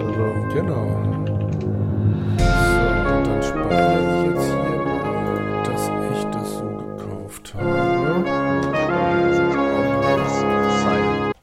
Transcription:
Already playing: tuba G#1, trombone section D#3 G#3, french horn section C4 D#4, trumpet section C5
0.04 timpani G#2
0.13 timpani G#2
0.20 timpani G#2
0.28 timpani G#2
0.35 timpani G#2, french horn section C4
0.43 timpani G#2
0.50 timpani G#2
0.58 timpani G#2
0.66 timpani G#2
0.74 timpani G#2
0.81 timpani G#2
0.89 timpani G#2
0.96 timpani G#2
1.03 timpani G#2, french horn section C4
1.12 timpani G#2
1.19 timpani G#2
1.27 timpani G#2
1.35 timpani G#2
1.43 timpani G#2
1.51 timpani G#2
1.56 timpani G#2, french horn section F#4
1.66 timpani G#2
1.72 timpani G#2, french horn section F4
1.81 timpani G#2
1.89 timpani G#2
1.97 timpani G#2
2.05 timpani G#2
2.13 timpani G#2
2.21 timpani G#2
2.28 timpani G#2
2.37 tuba F2, timpani C#3, trombone section F3, french horn section F4, trumpet section F5, concert bass drum, crash
3.04 tuba C#2, trombone section C#3, french horn section C#4, trumpet section C#5
3.53 tuba D#2, trombone section D#3, french horn section D#4, trumpet section D#5
3.69 tuba F2, trombone section F3, french horn section F4, trumpet section F5
4.34 tuba C#2, trombone section C#3, french horn section C#4, trumpet section C#5
4.84 tuba C#2, trombone section C#3, french horn section C#4, trumpet section C#5
4.99 tuba G#1, trombone section G#2, french horn section G#3, trumpet section G#4
7.58 tuba C#2, timpani C#3, trombone section F3, french horn section F4, trumpet section F5
8.23 trombone section C#3, french horn section C#4, trumpet section C#5
8.72 trombone section D#3, french horn section D#4, trumpet section D#5
8.87 trombone section F3, french horn section F4, trumpet section F5
9.53 trombone section C#3, french horn section C#4, trumpet section C#5
10.01 trombone section C#3, french horn section C#4, trumpet section C#5
10.16 trombone section G#2, timpani C#3, french horn section G#3, trumpet section G#4

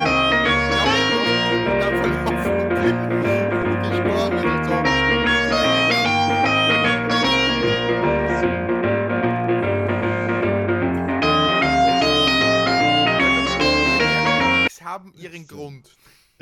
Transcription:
0.05 fingered electric bass C2, clean electric guitar D#3 C4, overdriven electric guitar D#5
0.31 clean electric guitar D#3 A#3, overdriven electric guitar D#5
0.45 fingered electric bass C#2, clean electric guitar D#3 A#3, overdriven electric guitar C#5
0.71 clean electric guitar D#3 A#3, overdriven electric guitar C#5
0.86 fingered electric bass G#1, clean electric guitar D#3 C4, overdriven electric guitar A#4
1.11 clean electric guitar D#3 A#3, muted fingered electric bass stroke
1.25 fingered electric bass A#1, clean electric guitar A#2 F3
1.52 clean electric guitar A#2 F3
1.66 fingered electric bass C2, clean electric guitar A#2 G3
1.91 clean electric guitar A#2 F3
2.05 fingered electric bass D2, clean electric guitar A#2 F3
2.30 clean electric guitar A#2 F3
2.45 fingered electric bass F2, clean electric guitar A#2 G3
2.70 clean electric guitar A#2 F3
2.84 clean electric guitar A#2 F3, fingered electric bass A#2
3.10 clean electric guitar A#2 F3
3.24 fingered electric bass G#2, clean electric guitar A#2 G3
3.51 clean electric guitar A#2 F3
3.65 fingered electric bass G2, clean electric guitar A#2 F3
3.91 clean electric guitar A#2 F3
4.05 fingered electric bass F2, clean electric guitar A#2 G3
4.31 clean electric guitar A#2 F3
4.44 fingered electric bass D#2, clean electric guitar D#3 A#3
4.70 clean electric guitar D#3 A#3
4.84 fingered electric bass C#2, clean electric guitar D#3 C4, overdriven electric guitar A#4
5.10 clean electric guitar D#3 A#3
5.24 fingered electric bass C2, clean electric guitar D#3 A#3, overdriven electric guitar C#5
5.50 clean electric guitar D#3 A#3, overdriven electric guitar D#5
5.64 fingered electric bass A#1, clean electric guitar D#3 C4
5.89 clean electric guitar D#3 A#3, overdriven electric guitar F5
6.04 fingered electric bass G1, clean electric guitar D#3 A#3, overdriven electric guitar G5
6.29 clean electric guitar D#3 A#3
6.43 fingered electric bass G#1, clean electric guitar D#3 C4, overdriven electric guitar D#5
6.69 clean electric guitar D#3 A#3, overdriven electric guitar D#5
6.83 fingered electric bass A#1, clean electric guitar D#3 A#3, overdriven electric guitar C#5
7.09 clean electric guitar D#3 A#3, overdriven electric guitar C#5
7.23 fingered electric bass C2, clean electric guitar D#3 C4, overdriven electric guitar A#4
7.49 clean electric guitar D#3 A#3
7.63 fingered electric bass A#1, clean electric guitar A#2 F3
7.89 clean electric guitar A#2 F3
8.03 fingered electric bass D2, clean electric guitar A#2 G3
8.29 clean electric guitar A#2 F3
8.43 fingered electric bass F2, clean electric guitar A#2 F3
8.69 clean electric guitar A#2 F3, muted fingered electric bass stroke
8.83 fingered electric bass G#2, clean electric guitar A#2 G3
9.09 clean electric guitar A#2 F3
9.22 fingered electric bass A#2, clean electric guitar A#2 F3
9.48 clean electric guitar A#2 F3
9.62 fingered electric bass G2, clean electric guitar A#2 G3
9.88 clean electric guitar A#2 F3
10.02 fingered electric bass G#2, clean electric guitar A#2 F3
10.29 clean electric guitar A#2 F3
10.42 fingered electric bass G2, clean electric guitar A#2 G3
10.68 clean electric guitar A#2 F3
10.82 clean electric guitar F2 C3, fingered electric bass F2
11.08 clean electric guitar F2 C3
11.22 fingered electric bass D#2, clean electric guitar F2 D3, overdriven electric guitar D#5
11.48 clean electric guitar F2 C3, muted fingered electric bass stroke
11.61 fingered electric bass D2, clean electric guitar F2 C3, overdriven electric guitar F5
11.87 clean electric guitar F2 C3, muted fingered electric bass stroke
12.01 fingered electric bass C2, clean electric guitar F2 D3, overdriven electric guitar D#5
12.27 clean electric guitar F2 C3, overdriven electric guitar D#5
12.40 fingered electric bass A1, clean electric guitar F2 C3, overdriven electric guitar D#5
12.66 clean electric guitar F2 C3, overdriven electric guitar F5
12.80 fingered electric bass A#1, clean electric guitar F2 D3
13.06 clean electric guitar F2 C3, overdriven electric guitar D#5
13.20 fingered electric bass C2, clean electric guitar F2 C3, overdriven electric guitar C#5
13.45 clean electric guitar F2 C3, overdriven electric guitar C#5
13.59 fingered electric bass D2, clean electric guitar F2 D3, overdriven electric guitar C5
13.85 clean electric guitar F2 C3
14.00 fingered electric bass D#2, clean electric guitar D#3 A#3, overdriven electric guitar A#4
14.25 clean electric guitar D#3 A#3, overdriven electric guitar C#5
14.39 fingered electric bass F2, clean electric guitar D#3 C4, overdriven electric guitar A#4

